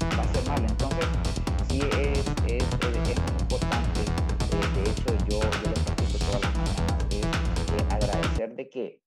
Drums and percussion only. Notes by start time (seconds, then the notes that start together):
0.01 closed hi-hat
0.12 kick, clap, closed hi-hat
0.23 closed hi-hat
0.34 cross-stick, open hi-hat
0.46 closed hi-hat
0.57 kick, closed hi-hat
0.68 closed hi-hat
0.80 open hi-hat
0.91 cross-stick, closed hi-hat
1.02 kick, clap, closed hi-hat
1.14 closed hi-hat
1.25 open hi-hat
1.36 closed hi-hat
1.47 kick, cross-stick, closed hi-hat
1.59 closed hi-hat
1.70 open hi-hat
1.81 clap, closed hi-hat
1.92 kick, clap, closed hi-hat
2.04 cross-stick, closed hi-hat
2.15 open hi-hat
2.26 closed hi-hat
2.37 kick, closed hi-hat
2.49 closed hi-hat
2.60 cross-stick, open hi-hat
2.71 closed hi-hat
2.82 kick, clap, closed hi-hat
2.94 closed hi-hat
3.05 open hi-hat
3.17 cross-stick, closed hi-hat
3.27 kick, closed hi-hat
3.39 closed hi-hat
3.50 open hi-hat
3.62 closed hi-hat
3.73 kick, cross-stick, clap, closed hi-hat
3.84 closed hi-hat
3.95 open hi-hat
4.07 closed hi-hat
4.18 kick, closed hi-hat
4.29 cross-stick, closed hi-hat
4.40 kick, open hi-hat
4.52 closed hi-hat
4.63 kick, clap, closed hi-hat
4.74 open hi-hat
4.86 cross-stick, open hi-hat
4.97 closed hi-hat
5.08 kick, closed hi-hat
5.20 closed hi-hat
5.31 open hi-hat
5.42 cross-stick, clap, closed hi-hat
5.53 clap, closed hi-hat
5.65 closed hi-hat
5.76 open hi-hat
5.87 closed hi-hat
5.98 kick, closed hi-hat, crash
6.10 closed hi-hat
6.21 open hi-hat
6.32 closed hi-hat
6.43 kick, cross-stick, clap, closed hi-hat
6.55 closed hi-hat
6.66 open hi-hat
6.78 closed hi-hat
6.88 kick, closed hi-hat
7.00 cross-stick, closed hi-hat
7.11 open hi-hat
7.23 closed hi-hat
7.34 kick, clap, closed hi-hat
7.45 closed hi-hat
7.56 cross-stick, open hi-hat
7.68 closed hi-hat
7.79 kick, closed hi-hat
7.90 closed hi-hat
8.01 open hi-hat
8.13 cross-stick, closed hi-hat
8.24 kick, clap, closed hi-hat
8.35 closed hi-hat